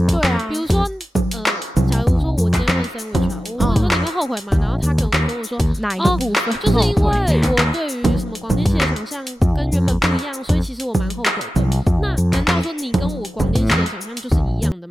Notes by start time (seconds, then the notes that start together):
Already playing: F2
0.08 kick, open hi-hat, cabasa
0.23 F2, clap, cabasa
0.40 open hi-hat
0.55 cabasa
0.70 F2, kick, open hi-hat, cabasa
0.85 cabasa
1.01 open hi-hat, cabasa
1.15 kick, low conga, cabasa
1.31 open hi-hat, cabasa
1.46 clap, cabasa
1.62 open hi-hat
1.77 C2, low conga, cabasa
1.92 open hi-hat, cabasa
2.07 F2, kick, cabasa
2.23 C2
2.38 F2, cabasa
2.53 kick, clap, open hi-hat, cabasa
2.68 F2, clap, cabasa
2.84 open hi-hat
2.99 cabasa
3.15 F2, kick, open hi-hat, low conga, cabasa
3.30 cabasa
3.46 open hi-hat, cabasa
3.60 F1, kick, low conga, cabasa
3.76 A2, kick, open hi-hat, cabasa
3.91 F2, clap, cabasa
4.07 open hi-hat
4.21 cabasa
4.37 open hi-hat, cabasa
4.52 D#2, kick, cabasa
4.68 A#1
4.83 D#2, cabasa
4.98 kick, open hi-hat, cabasa
5.13 D#2, clap, cabasa
5.29 open hi-hat
5.44 cabasa
5.60 D#2, kick, open hi-hat, cabasa
5.75 cabasa
5.90 open hi-hat, cabasa
6.05 kick, low conga, cabasa
6.21 open hi-hat, cabasa
6.36 clap, cabasa
6.52 open hi-hat
6.67 A#1, low conga, cabasa
6.82 open hi-hat, cabasa
6.97 D#2, kick, cabasa
7.13 A#1, open hi-hat
7.28 D#2, cabasa
7.43 kick, clap, open hi-hat, cabasa
7.58 D#2, clap, cabasa
7.74 open hi-hat
7.89 cabasa
8.04 D#2, kick, open hi-hat, low conga, cabasa
8.20 cabasa
8.35 open hi-hat, cabasa
8.50 A#1, kick, low conga, cabasa
8.65 G2, kick, open hi-hat, cabasa
8.80 D#2, clap, cabasa
8.96 open hi-hat
9.11 cabasa
9.27 open hi-hat, cabasa
9.42 F2, kick, cabasa
9.58 C2
9.72 F2, cabasa
9.88 kick, open hi-hat, cabasa
10.03 F2, clap, cabasa
10.19 open hi-hat
10.34 cabasa
10.49 F2, kick, open hi-hat, cabasa
10.64 cabasa
10.80 open hi-hat, cabasa
10.95 kick, low conga, cabasa
11.10 open hi-hat, cabasa
11.25 clap, cabasa
11.41 open hi-hat
11.56 C2, low conga, cabasa
11.72 open hi-hat, cabasa
11.87 F2, kick, cabasa
12.02 C2
12.17 F2, cabasa
12.33 kick, clap, open hi-hat, cabasa
12.48 F2, clap, cabasa
12.63 open hi-hat
12.78 cabasa
12.94 F2, kick, open hi-hat, low conga, cabasa
13.09 cabasa
13.25 open hi-hat, cabasa
13.40 F1, kick, low conga, cabasa
13.55 A2, kick, open hi-hat, cabasa
13.70 F2, clap, cabasa
13.86 open hi-hat
14.01 cabasa
14.17 open hi-hat, cabasa
14.31 D#2, kick, cabasa
14.48 A#1
14.62 D#2, cabasa